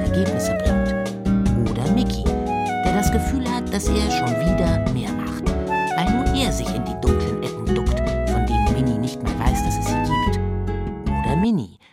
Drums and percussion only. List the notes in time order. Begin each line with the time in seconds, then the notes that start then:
0.06 closed hi-hat
0.26 cross-stick, closed hi-hat
0.46 kick, closed hi-hat
0.66 kick, closed hi-hat
0.86 closed hi-hat
1.06 cross-stick, closed hi-hat
1.26 kick, closed hi-hat
1.46 kick, closed hi-hat
1.66 cross-stick, closed hi-hat
1.86 closed hi-hat
2.06 kick, closed hi-hat
2.26 kick, cross-stick, closed hi-hat
2.46 closed hi-hat
2.66 closed hi-hat
2.86 kick, cross-stick, closed hi-hat
3.06 kick, closed hi-hat
3.26 closed hi-hat
3.46 cross-stick, closed hi-hat
3.66 kick, closed hi-hat
3.86 kick, closed hi-hat
4.07 closed hi-hat
4.27 cross-stick, closed hi-hat
4.46 kick, closed hi-hat
4.67 kick, closed hi-hat
4.86 cross-stick, closed hi-hat
5.07 closed hi-hat
5.26 kick, closed hi-hat
5.46 kick, cross-stick, closed hi-hat
5.67 closed hi-hat
5.87 closed hi-hat
6.06 kick, cross-stick, closed hi-hat
6.26 kick, closed hi-hat
6.46 closed hi-hat
6.66 cross-stick, closed hi-hat
6.86 kick, closed hi-hat
7.06 kick, closed hi-hat
7.27 closed hi-hat
7.46 cross-stick, closed hi-hat
7.67 kick, closed hi-hat
7.86 kick, closed hi-hat
8.07 cross-stick, closed hi-hat
8.27 closed hi-hat
8.47 kick, closed hi-hat
8.66 kick, cross-stick, closed hi-hat
8.86 closed hi-hat
9.07 closed hi-hat
9.27 kick, cross-stick, closed hi-hat
9.46 kick, closed hi-hat
9.66 closed hi-hat
9.86 cross-stick, closed hi-hat
10.06 kick, closed hi-hat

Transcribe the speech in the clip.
Ergebnisse bringt. Oder Mickey, der das Gefühl hat, dass er schon wieder mehr macht, weil nur er sich in die dunklen Ecken duckt, von denen Minnie nicht mal weiß, dass es sie gibt. Oder Minnie,